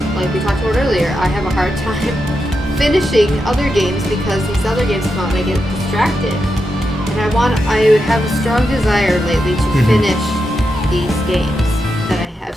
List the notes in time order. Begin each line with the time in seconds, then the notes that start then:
Already playing: D3 F3 A3 F5
0.00 D2 F3 A3 C4 D4
0.22 D2 A3 D4 A5, ride, tambourine
0.35 tambourine
0.48 D2 F3 A5, kick, ride, tambourine
0.62 tambourine
0.73 F3 A3 C4 D4, kick, ride, tambourine
0.98 D2 D3 F3 A3, snare, ride, tambourine
1.02 D4
1.24 D2 A3 C4 D4 C6, kick, ride, tambourine
1.30 F3
1.37 tambourine
1.50 D2 D3 F3 A3 D4 A5, kick, ride
1.54 D4
1.63 tambourine
1.75 D2 F3 A3 D4, ride, tambourine
1.79 A3
2.00 D2 D3 F3 A3 C4 D4, snare, ride, tambourine
2.05 D4
2.25 D2 A3 D4, ride, tambourine
2.40 tambourine
2.52 D2 F3 G5, kick, ride
2.65 tambourine
2.77 A3 C4 D4, kick, ride, tambourine
2.82 F3
3.02 D2 D3 F3 A3 D4, snare, ride, tambourine
3.28 D2 F3 A3 C4 D4, kick, ride, tambourine
3.41 tambourine
3.52 G1 G2 D3 F3 G3 A#3 D4, kick, ride
3.58 C5
3.67 snare, tambourine
3.78 G1 D3 F3 G3 A#3 D4, ride, tambourine
3.82 G3 D5
4.02 G1 G2 D3 G3 D4, snare, ride, tambourine
4.07 G3 A#3 D4
4.18 tambourine
4.28 G1 D3 G3 A#3, ride, tambourine
4.34 F5
4.43 tambourine
4.54 G1 F3, kick, ride
4.60 F5
4.69 tambourine
4.79 A#3 D4, kick, ride, tambourine
4.83 G3
5.04 G1 G2 D3 F3 G3, snare, ride, tambourine
5.08 G3 A#3 D4
5.29 G1 D3 G3 D4, kick, ride, tambourine
5.33 G3 A#3 E5
5.54 G1 G2 D3 F3 G3 D5, kick, ride, tambourine
5.59 D3 G3 A#3 D4
5.69 tambourine
5.78 G1 D3 F3 G3, ride, tambourine
5.83 G3 A#3 D4
5.94 tambourine
6.04 G1 G2 D3 G3 D4, snare, ride, tambourine
6.08 G3 A#3 D4
6.20 tambourine
6.29 G1 D3 G3 A#3, ride, tambourine
6.44 kick, snare, tambourine
6.56 G1 F3, kick, ride
6.69 tambourine
6.82 G3 A#3 D4, kick, ride, tambourine
6.95 tambourine
7.06 G1 G2 D3 F3 G3 A#3 D4, snare, ride, tambourine
7.19 tambourine
7.31 G1 D3 G3 D4, kick, ride, tambourine
7.35 G3 A#3
7.44 tambourine
7.56 D2 D3 F3 A3 A5, kick, crash
7.60 D4
7.82 D3 C4 A5, open hi-hat
8.07 D2 D3 A3 D4 G5, snare, open hi-hat
8.32 D2 C4, open hi-hat
8.50 F5
8.57 D2 D3 A3 D4 F5, kick, open hi-hat
8.82 C2 F3 A3 D4, kick, open hi-hat
9.06 D2 D3 A3 C4 D4, snare, open hi-hat
9.34 D2 A3 C5, kick, open hi-hat
9.58 D2 D3 F3 A3 D4, kick, open hi-hat
9.72 snare
9.83 D2 C4, open hi-hat
10.08 D2 D3 A3, snare, open hi-hat
10.12 D4
10.34 C4, open hi-hat
10.47 snare
10.58 D2 D3 A3, kick, open hi-hat
10.62 D4
10.83 D2 F3 D4, kick, open hi-hat
10.87 A3
11.08 D2 D3 A3 C4 D4, snare, open hi-hat
11.34 D2 A3, kick, open hi-hat
11.59 A1 A2 E3 A3 E5, kick, open hi-hat
11.84 A2 G4, open hi-hat
12.08 A1 A2 E3 A3 C4 D5, snare, open hi-hat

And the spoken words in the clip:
like we talked about earlier, I have a hard time finishing other games because these other games come out and I get distracted. And I want, I have a strong desire lately to Mhm. finish these games that I have